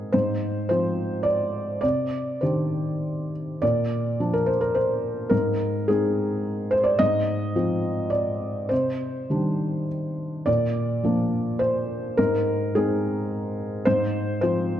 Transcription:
felt piano
Already playing: G#2 G#3 C4 D#4 G#4 A#4
0.12 G#2 C5
0.69 F3 C4 F4 C5
1.23 D5
1.81 C3 D5
2.41 D#3 D4 G4 C5
3.62 A#2 D5
4.20 F3 D4
4.33 A#4
4.46 C5
4.61 A#4
4.75 C5
5.29 G#2 A#4
5.88 G#3 C4 D#4 G#4
6.71 C5
6.84 D5
6.99 G#2 D#5
7.56 F3 C4 F4
8.10 D5
8.69 C3 C5
9.30 D#3 G3 D4
10.46 A#2 D5
11.03 F3 A#3 D4
11.59 C5
12.17 G#2 A#4
12.75 G#3 C4 D#4 G#4
13.85 G#2 C5
14.41 F3 C4 F4 C5

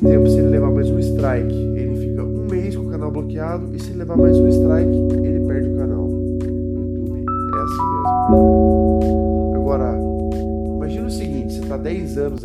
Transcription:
tine electric piano
0.02 D2 A2 A3 D4 F#4 C#5
4.15 B1 F#2 B3 D4 F#4 C#5
7.28 E6
7.53 D6
7.79 B5
8.05 F#5
8.29 A1 E2 A3 E4 G4 C#5

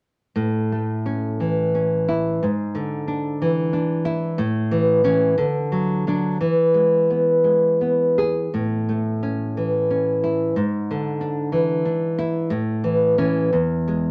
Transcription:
nylon-string guitar
0.36 A2
0.72 A3
1.06 C#4
1.40 E3
1.75 C#4
2.08 E4
2.43 G#2
2.75 D3
3.08 D4
3.42 E3
3.73 D4
4.05 E4
4.38 A2
4.71 E3
5.04 E3 C#4
5.38 D3
5.72 F#3
6.07 F#3 D4
6.41 E3
6.74 G#3
7.10 B3
7.44 G#3
7.81 B3
8.18 G#4
8.54 A2
8.89 A3
9.23 C#4
9.57 E3
9.90 C#4
10.24 E4
10.56 G#2
10.91 D3
11.21 D4
11.52 E3
11.85 D4
12.19 E4
12.50 A2
12.84 E3
13.18 E3 C#4
13.53 E2
13.88 G#3

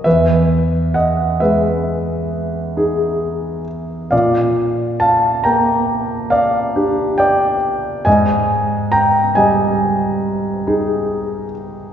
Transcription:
grand piano
0.04 E2 B4 E5
0.94 D#5 F#5
1.40 G#3 B4 E5
2.77 D#4 G#4
4.11 A#2 D5 F5
5.00 F5 A5
5.44 A#3 G5 A#5
6.30 D5 F5
6.76 D4 G4
7.18 D5 G5
8.05 G#2 D#5 G#5
8.92 G5 A#5
9.35 G3 D#5 G#5
10.67 D#4 G#4

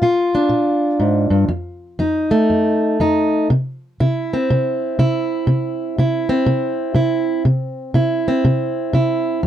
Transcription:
steel-string acoustic guitar
0.02 A#2 F4
0.35 D4
0.49 A#2
1.00 G#2
1.30 G2
1.49 F2
1.99 F2 D#4
2.31 A3
2.50 F2
3.00 F2 D#4
3.50 C3
4.00 C3 E4
4.33 C4
4.50 C3
4.99 C3 E4
5.47 C3
5.98 C3 E4
6.29 C4
6.46 C3
6.95 C3 E4
7.45 C3
7.94 C3 E4
8.28 C4
8.45 C3
8.93 C3 E4
9.43 F2

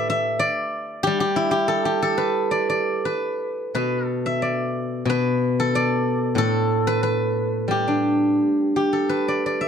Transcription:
guzheng
Already playing: A2 G4 A4 B4 D5
0.10 E5
0.39 D5
1.03 G3 G4
1.20 G4
1.36 E4
1.51 G4
1.68 A4
1.85 G4
2.02 A4
2.18 B4
2.51 D5
2.70 D5
3.05 B4
3.75 B2 B4
4.05 A4
4.26 E5
4.42 D5
5.05 B2
5.10 B4
5.60 A4
5.75 D5
6.35 A2 A4
6.87 B4
7.03 B4
7.68 G3 G4
7.88 D4
8.76 G4
8.93 A4
9.09 B4
9.28 D5
9.46 D5
9.61 E5

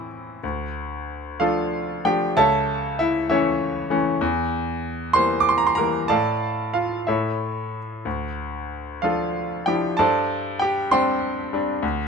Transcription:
grand piano
Already playing: A2 E3 C4 E4 C5 E5 A5
0.44 D2
1.40 F3 A3 D4 F4 A4 F5
2.05 F3 A3 D4 G4 G5
2.37 C#2 A4 C#5 E5 A5
2.99 E4 E5
3.30 E3 A3 C#4 E4 C#5 E5
3.90 E3 A3 C#4
4.21 E2
5.13 E3 G3 A#3 C5 C6
5.40 D6
5.49 C6
5.58 A#5
5.67 C6
5.75 E3 G3 A#4 A#5
5.79 A#3
6.08 A2 A4 D5 F5 A5
6.74 F4 F5
7.07 A2 E4 A4 C#5 E5
8.05 D2
9.02 F3 D4 F4 A4 F5
9.66 F3 D4 E4 G4 G5
9.97 G2 A4 C5 D5 A5
10.59 G4 G5
10.91 G3 C4 D4 C5 G5 C6
11.53 G3 C4 D4
11.83 D2

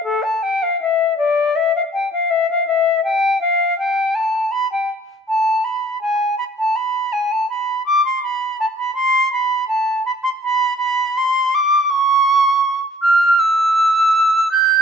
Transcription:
flute
0.03 A4
0.23 A5
0.42 G5
0.63 F5
0.81 E5
1.17 D5
1.55 E5
1.76 F5
1.93 G5
2.12 F5
2.30 E5
2.50 F5
2.67 E5
3.04 G5
3.41 F5
3.79 G5
4.15 A5
4.51 B5
4.72 G5
5.28 A5
5.64 B5
6.01 G#5
6.38 B5
6.58 A5
6.76 B5
7.12 G#5
7.31 A5
7.49 B5
7.86 D6
8.05 C6
8.23 B5
8.60 A5
8.77 B5
8.95 C6
9.32 B5
9.68 A5
10.05 B5
10.23 C6
10.44 B5
10.77 B5
11.17 C6
11.54 D6
11.90 C#6
13.02 F6
13.39 E6
14.51 G6

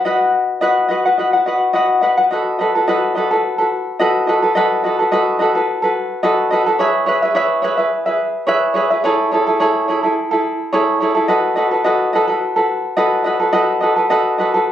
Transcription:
ukulele
0.05 F#4 B4 D#5 F#5
0.61 F#4 B4 D#5 F#5
0.88 F#4 B4 D#5 F#5
1.05 F#4 B4 F#5
1.18 F#4 B4 D#5 F#5
1.33 F#4 B4 F#5
1.46 F#4 B4 D#5 F#5
1.73 F#4 B4 D#5 F#5
2.01 F#4 B4 D#5 F#5
2.17 F#4 B4 F#5
2.31 F#4 A4 B4 D#5
2.59 F#4 A4 B4 D#5
2.75 F#4 A4 B4
2.88 F#4 A4 B4 D#5
3.15 F#4 A4 B4 D#5
3.31 F#4 A4 B4
3.58 F#4 A4 B4
3.99 F#4 A4 B4 D#5
4.27 F#4 A4 B4 D#5
4.42 F#4 A4 B4
4.55 F#4 A4 B4 D#5
4.84 F#4 A4 B4 D#5
4.99 F#4 A4 B4
5.12 F#4 A4 B4 D#5
5.39 F#4 A4 B4 D#5
5.55 F#4 A4 B4
5.82 F#4 A4 B4
6.23 F#4 A4 B4 D#5
6.51 F#4 A4 B4 D#5
6.66 F#4 A4 B4
6.79 G#4 B4 C#5 E5
7.06 G#4 B4 C#5 E5
7.22 G#4 B4 E5
7.35 G#4 B4 C#5 E5
7.62 G#4 B4 C#5 E5
7.77 G#4 B4 E5
8.06 G#4 B4 E5
8.47 G#4 B4 C#5 E5
8.74 G#4 B4 C#5 E5
8.90 G#4 B4 E5
9.04 E4 G#4 A4 C#5
9.32 E4 G#4 A4 C#5
9.47 E4 G#4 A4
9.60 E4 G#4 A4 C#5
9.88 E4 G#4 A4 C#5
10.03 E4 G#4 A4
10.31 E4 G#4 A4
10.73 E4 G#4 A4 C#5
11.00 E4 G#4 A4 C#5
11.15 E4 G#4 A4
11.28 F#4 A4 B4 D#5
11.56 F#4 A4 B4 D#5
11.71 F#4 A4 B4
11.84 F#4 A4 B4 D#5
12.13 F#4 A4 B4 D#5
12.27 F#4 A4 B4
12.56 F#4 A4 B4
12.97 F#4 A4 B4 D#5
13.24 F#4 A4 B4 D#5
13.40 F#4 A4 B4
13.53 F#4 A4 B4 D#5
13.81 F#4 A4 B4 D#5
13.96 F#4 A4 B4
14.10 F#4 A4 B4 D#5
14.38 F#4 A4 B4 D#5
14.54 F#4 A4 B4

